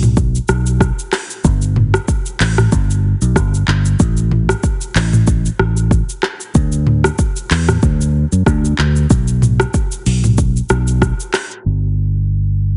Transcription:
0.00 0.38 B1 loud
0.00 mid tom loud
0.00 shaker medium
0.17 kick loud
0.17 shaker medium
0.35 shaker medium
0.48 0.90 B1 loud
0.48 cross-stick medium
0.48 shaker soft
0.67 shaker medium
0.81 kick loud
0.81 cross-stick medium
0.81 shaker medium
0.99 shaker medium
1.13 cross-stick medium
1.13 clap medium
1.13 open hi-hat medium
1.13 shaker medium
1.30 shaker medium
1.45 1.97 G1 loud
1.45 kick loud
1.45 shaker medium
1.62 shaker medium
1.76 mid tom medium
1.94 cross-stick loud
1.94 shaker medium
2.08 kick loud
2.08 shaker medium
2.26 shaker medium
2.40 2.67 A1 medium
2.40 clap loud
2.40 open hi-hat medium
2.40 shaker medium
2.58 cross-stick loud
2.58 mid tom loud
2.58 shaker medium
2.72 3.13 G1 loud
2.72 kick loud
2.72 shaker medium
2.91 shaker medium
3.22 3.33 B1 loud
3.22 shaker medium
3.36 3.62 G1 loud
3.36 kick medium
3.36 cross-stick medium
3.36 shaker medium
3.54 shaker medium
3.68 3.94 G1 loud
3.68 clap medium
3.85 shaker medium
4.00 4.52 A1 loud
4.00 kick loud
4.00 shaker medium
4.17 shaker medium
4.31 mid tom medium
4.49 cross-stick loud
4.49 shaker medium
4.63 kick loud
4.63 shaker medium
4.81 shaker medium
4.95 5.48 A1 loud
4.95 clap loud
4.95 open hi-hat medium
4.95 shaker medium
5.13 mid tom loud
5.13 shaker medium
5.27 kick loud
5.27 shaker medium
5.46 shaker medium
5.59 6.00 A1 loud
5.59 cross-stick medium
5.77 shaker medium
5.91 kick medium
5.91 shaker medium
6.10 shaker medium
6.23 cross-stick medium
6.23 clap medium
6.41 shaker medium
6.55 7.08 D2 loud
6.55 kick loud
6.55 shaker medium
6.72 shaker medium
6.87 mid tom medium
7.04 cross-stick loud
7.04 shaker medium
7.19 kick loud
7.19 shaker medium
7.36 shaker medium
7.51 7.77 E2 loud
7.51 clap loud
7.51 open hi-hat medium
7.51 shaker medium
7.69 cross-stick loud
7.69 mid tom loud
7.69 shaker medium
7.83 8.24 D2 medium
7.83 kick loud
7.83 shaker medium
8.01 shaker medium
8.32 8.44 F#2 medium
8.32 shaker medium
8.46 8.73 D2 loud
8.46 kick loud
8.46 cross-stick medium
8.46 shaker medium
8.65 shaker medium
8.78 9.05 D2 medium
8.78 clap medium
8.96 shaker medium
9.10 9.63 B1 loud
9.10 kick loud
9.10 shaker medium
9.28 shaker medium
9.42 mid tom medium
9.42 shaker medium
9.60 cross-stick loud
9.60 shaker medium
9.74 kick loud
9.74 shaker medium
9.92 shaker medium
10.06 10.59 B1 loud
10.06 open hi-hat medium
10.06 shaker medium
10.24 mid tom loud
10.24 shaker medium
10.38 kick loud
10.38 shaker medium
10.57 shaker medium
10.69 11.11 B1 loud
10.69 cross-stick loud
10.69 shaker soft
10.88 shaker medium
11.02 kick medium
11.02 cross-stick medium
11.02 shaker medium
11.20 shaker medium
11.34 cross-stick medium
11.34 clap medium
11.34 open hi-hat medium
11.34 shaker medium
11.51 shaker medium
11.66 12.77 G1 medium

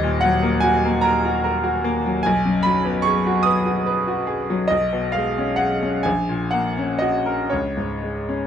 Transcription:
0.00 2.21 D#1 medium
0.00 2.18 D#2 medium
0.00 0.34 A#2 medium
0.00 0.21 D#5 loud
0.21 0.55 F#3 medium
0.21 0.62 F#5 loud
0.43 0.75 A#3 medium
0.60 0.96 F#4 medium
0.60 1.02 G#5 loud
0.85 1.16 A#3 medium
1.01 1.36 A#4 medium
1.01 2.24 A#5 loud
1.25 1.56 F#4 medium
1.44 1.76 A#4 medium
1.64 1.96 F#4 medium
1.84 2.16 A#3 medium
2.06 2.25 F#3 medium
2.23 4.68 B1 medium
2.23 2.64 G#5 loud
2.45 2.77 F#2 medium
2.63 2.97 F#3 medium
2.63 3.04 B5 loud
2.85 3.17 B3 medium
3.02 3.36 G#4 medium
3.02 3.43 C#6 loud
3.27 3.58 F#4 medium
3.43 3.78 B4 medium
3.43 4.70 D#6 loud
3.66 3.98 F#4 medium
3.86 4.19 B4 medium
4.08 4.41 F#4 medium
4.27 4.62 G#4 medium
4.50 4.71 F#3 medium
4.68 6.01 B1 medium
4.68 5.13 D#5 medium
4.93 5.28 B2 medium
5.12 5.50 G#3 medium
5.12 5.58 F5 medium
5.38 5.73 C#4 medium
5.56 5.96 G#4 medium
5.56 6.03 F#5 medium
5.82 6.05 C#4 medium
6.03 7.48 A#1 medium
6.03 6.51 G#5 medium
6.29 6.67 A#2 soft
6.51 6.92 A#3 soft
6.51 7.00 F#5 medium
6.78 7.17 C#4 medium
6.99 7.42 F#4 medium
6.99 7.51 D#5 medium
7.26 7.52 A#4 medium
7.50 8.46 C#2 medium
7.50 8.46 C#5 medium
7.77 8.18 G#2 soft
8.03 8.43 G#3 soft
8.29 8.46 C#4 soft

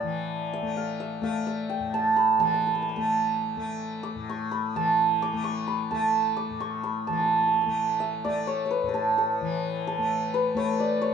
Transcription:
0.00 1.79 A2 medium
0.00 2.38 E3 medium
0.00 0.62 A3 medium
0.00 2.27 D5 medium
0.00 0.53 E5 medium
0.00 0.68 G5 medium
0.00 0.47 A5 medium
0.53 0.83 E5 medium
0.62 1.21 A3 medium
0.77 1.06 F5 medium
1.00 1.29 E5 medium
1.21 2.97 A3 medium
1.21 1.53 F5 medium
1.47 3.76 E5 medium
1.69 3.77 G5 medium
1.80 4.15 A2 medium
1.94 2.39 A5 medium
2.16 3.96 B5 medium
2.38 4.75 E3 medium
2.38 2.47 A5 medium
2.47 2.54 A5 medium
2.54 2.62 A5 medium
2.62 2.67 A5 medium
2.67 2.75 A5 medium
2.75 2.82 A5 medium
2.82 2.89 A5 medium
2.89 2.96 A5 soft
2.96 3.57 A3 medium
2.96 4.76 A5 medium
3.57 5.33 A3 medium
4.03 4.35 D6 medium
4.15 6.50 A2 medium
4.29 5.28 C#6 medium
4.51 5.67 B5 medium
4.75 7.08 E3 medium
4.75 5.90 A5 medium
5.22 5.50 D6 medium
5.33 5.91 A3 medium
5.44 6.43 C#6 medium
5.67 6.83 B5 medium
5.91 7.66 A3 medium
5.91 7.07 A5 medium
6.37 6.66 D6 medium
6.50 8.83 A2 soft
6.60 8.31 C#6 medium
6.84 8.64 B5 medium
7.07 9.40 E3 medium
7.07 7.12 A5 medium
7.13 7.19 A5 soft
7.20 7.25 A5 medium
7.26 7.33 A5 soft
7.33 7.40 A5 soft
7.40 7.47 A5 soft
7.47 7.53 A5 soft
7.54 7.61 A5 soft
7.61 9.55 A5 medium
7.66 8.25 A3 medium
8.00 10.30 E5 medium
8.25 9.98 A3 medium
8.25 8.53 D5 medium
8.47 8.65 C#5 medium
8.65 10.56 C#5 medium
8.71 8.88 B4 medium
8.83 11.12 A2 medium
8.89 10.34 B4 medium
8.94 9.17 A4 medium
9.18 9.87 A4 medium
9.41 11.14 E3 medium
9.87 11.14 A4 medium
9.98 10.54 A3 medium
10.34 11.14 B4 medium
10.54 11.14 A3 medium
10.54 10.86 C#5 medium
10.80 11.07 D5 medium
11.01 11.14 C#5 medium

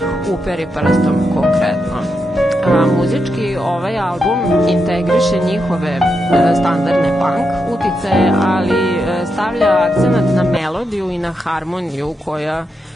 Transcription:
0.00 0.86 A#2 soft
0.00 0.83 F3 soft
0.00 0.86 C4 soft
0.00 0.86 C#4 soft
0.00 0.86 D#4 soft
0.00 0.86 G#4 medium
0.00 0.89 A#4 medium
0.00 0.87 D#5 medium
0.82 2.65 G2 soft
0.82 2.67 F3 soft
0.82 0.92 B4 medium
0.87 2.68 B3 soft
0.87 2.68 D#4 soft
0.93 2.71 B4 soft
1.43 2.38 D#5 medium
2.37 2.65 C#5 medium
2.65 4.48 C3 soft
2.65 4.49 G3 soft
2.65 4.50 D4 soft
2.65 3.54 C5 medium
2.69 4.47 D#4 soft
2.69 4.51 A#4 medium
4.21 4.49 G5 medium
4.43 6.28 F2 soft
4.43 6.29 F3 soft
4.49 6.31 D#4 soft
4.49 6.32 F#4 soft
4.49 5.12 D#5 medium
4.56 6.34 A4 soft
5.09 6.03 C5 medium
6.01 6.29 F#5 medium
6.29 8.12 A#2 medium
6.29 8.13 F3 soft
6.29 8.14 C#4 soft
6.29 8.14 G#4 soft
6.29 6.94 F5 medium
6.35 6.89 C#5 medium
6.91 7.85 C#5 medium
7.81 8.13 G#5 medium
8.12 9.94 G2 soft
8.12 9.95 G3 soft
8.12 9.95 B3 soft
8.12 9.96 D#4 soft
8.12 8.74 G5 medium
8.16 9.96 F4 soft
8.16 8.69 A#4 soft
8.70 9.65 A#4 medium
9.61 10.56 D#5 medium
9.96 10.57 C2 soft
9.96 10.57 C3 soft
9.96 10.57 F#3 soft
9.96 10.57 D#4 soft
9.96 10.57 A#4 soft
10.54 10.57 C5 medium

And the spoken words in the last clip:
uperi prstom konkretno. A, muzički ovaj album integriše njihove e, standardne punk utice, ali e, stavlja akcenat na melodiju i na harmoniju koja